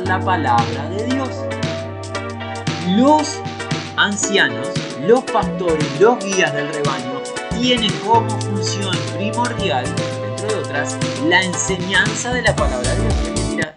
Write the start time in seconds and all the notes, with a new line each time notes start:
Already playing: A#4
0.05 G2 A#3 D4 E4 G4 A#4 D5 E5 A5, closed hi-hat, shaker
0.21 shaker
0.32 E4 G4 A#4
0.47 shaker
0.58 snare, closed hi-hat, shaker
0.72 muted clean electric guitar stroke, closed hi-hat, shaker
0.85 D5
0.99 closed hi-hat, shaker
1.10 E4 G4 A#4, closed hi-hat, shaker
1.25 closed hi-hat, shaker
1.36 C#5
1.51 E4 G4 A4, shaker
1.63 E5, snare, closed hi-hat, shaker
1.78 shaker
1.88 muted clean electric guitar stroke
2.03 closed hi-hat, shaker
2.15 E4 G4 A#4 D5 G5, closed hi-hat, shaker
2.30 closed hi-hat, shaker
2.40 E4 G4 A#4 G5
2.55 closed hi-hat, shaker
2.67 snare, closed hi-hat, shaker
2.81 muted clean electric guitar stroke, closed hi-hat, shaker
3.07 closed hi-hat, shaker
3.19 E4 G4 A#4, closed hi-hat, shaker
3.33 closed hi-hat, shaker
3.45 snare
3.60 E4 G4 A#4, shaker
3.71 snare, closed hi-hat, shaker
3.86 shaker
3.97 muted clean electric guitar stroke
4.12 closed hi-hat, shaker
4.22 A3 C#4 E4 F#4 A4 C#5 E5, closed hi-hat, cabasa, shaker
4.38 cabasa, shaker
4.49 E4 F#4 A4 C#5
4.64 cabasa, shaker
4.75 snare, closed hi-hat, cabasa, shaker
4.90 muted clean electric guitar stroke, closed hi-hat, high bongo, cabasa, shaker
5.02 C#5
5.16 closed hi-hat, cabasa, shaker
5.27 E4 F#4 A4 B4, closed hi-hat, cabasa, shaker
5.42 closed hi-hat, high conga, cabasa, shaker
5.54 C#5
5.68 E4 F#4 A4, high conga, cabasa, shaker
5.80 snare, closed hi-hat, cabasa, shaker
5.95 high bongo, cabasa, shaker
6.06 D5, muted clean electric guitar stroke
6.21 closed hi-hat, high bongo, cabasa, shaker
6.32 E4 F#4 A4 E5 F#5, closed hi-hat, cabasa, shaker
6.47 closed hi-hat, cabasa, shaker
6.58 E4 F#4 A4 C#5
6.73 closed hi-hat, cabasa, shaker
6.85 snare, closed hi-hat, cabasa, shaker
6.99 muted clean electric guitar stroke, closed hi-hat, high bongo, cabasa, shaker
7.12 B4
7.25 closed hi-hat, cabasa, shaker
7.36 E4 F#4 A4, closed hi-hat, cabasa, shaker
7.51 closed hi-hat, high bongo, high conga, cabasa, shaker
7.63 snare
7.77 E4 F#4 B4, high conga, cabasa, shaker
7.89 G4, snare, closed hi-hat, cabasa, shaker
8.03 cabasa, shaker
8.14 A2 C4 E4 G4 A4 C5 E5, high bongo
8.29 closed hi-hat, cabasa, shaker
8.41 closed hi-hat, cabasa, shaker
8.55 cabasa, shaker
8.66 C4 G4 A4
8.82 cabasa, shaker
8.92 C5, snare, closed hi-hat, cabasa, shaker
9.07 muted clean electric guitar stroke, closed hi-hat, high bongo, cabasa, shaker
9.20 D5
9.33 closed hi-hat, cabasa, shaker
9.44 C4 G4 A4, closed hi-hat, cabasa, shaker
9.59 closed hi-hat, high conga, cabasa, shaker
9.85 C4 G4 A4, high conga, cabasa, shaker
9.97 C5, snare, closed hi-hat, cabasa, shaker
10.11 high bongo, cabasa, shaker
10.23 B5, muted clean electric guitar stroke
10.38 closed hi-hat, high bongo, cabasa, shaker
10.49 C4 G4 A4 C5, closed hi-hat, cabasa, shaker
10.64 closed hi-hat, cabasa, shaker
10.75 C4 G4 A4
10.89 closed hi-hat, cabasa, shaker
11.01 snare, closed hi-hat, cabasa, shaker
11.16 muted clean electric guitar stroke, closed hi-hat, high bongo, cabasa, shaker
11.42 closed hi-hat, cabasa, shaker
11.53 C4 G4 A4, closed hi-hat, cabasa, shaker
11.68 closed hi-hat, high bongo, high conga, cabasa, shaker
11.80 snare
11.94 C4 G4 A4, closed hi-hat, high bongo, high conga, cabasa, shaker
12.06 snare, closed hi-hat, cabasa, shaker
12.20 closed hi-hat, cabasa, shaker
12.32 muted clean electric guitar stroke, high bongo, high conga
12.46 closed hi-hat, low conga, cabasa, shaker
12.57 D2 A3 D4 E4 F#4 A4 E5 F#5 D6, kick, closed hi-hat, crash, shaker
12.73 shaker
12.84 A1 D4 E4 F#4 A4 D5, open hi-hat, shaker
12.98 A3 D4 E4 F#4, shaker
13.09 D2 D5, kick, snare, closed hi-hat, shaker
13.25 closed hi-hat, shaker
13.35 A1 A3 D4 E4 F#4, open hi-hat, shaker
13.51 closed hi-hat, shaker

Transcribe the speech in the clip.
la palabra de Dios. Los ancianos, los pastores, los guías del rebaño tienen como función primordial, dentro de otras, la enseñanza de la palabra de Dios. Y alguien dirá,